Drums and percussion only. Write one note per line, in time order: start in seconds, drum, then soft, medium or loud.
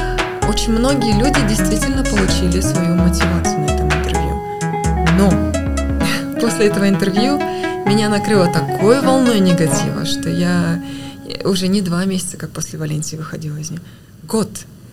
0.19 clap medium
0.19 closed hi-hat medium
0.42 closed hi-hat medium
0.89 closed hi-hat medium
1.12 closed hi-hat soft
1.24 closed hi-hat medium
1.35 clap loud
1.35 closed hi-hat medium
1.59 closed hi-hat medium
1.65 closed hi-hat medium
1.71 closed hi-hat medium
1.76 closed hi-hat medium
1.82 closed hi-hat medium
2.05 open hi-hat medium
2.17 clap medium
2.28 closed hi-hat medium
2.52 closed hi-hat medium
2.75 closed hi-hat medium
3.21 clap loud
3.21 closed hi-hat medium
3.45 closed hi-hat medium
3.68 closed hi-hat medium
3.91 clap loud
3.91 closed hi-hat medium
4.14 closed hi-hat medium
4.61 closed hi-hat medium
4.84 closed hi-hat medium
5.07 clap loud
5.07 closed hi-hat medium
5.31 closed hi-hat medium
5.54 closed hi-hat medium
5.77 closed hi-hat medium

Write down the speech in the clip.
Очень многие люди действительно получили свою мотивацию на этом интервью. Но после этого интервью меня накрыло такой волной негатива, что я уже не два месяца, как после Валенсии выходила из нее. Год.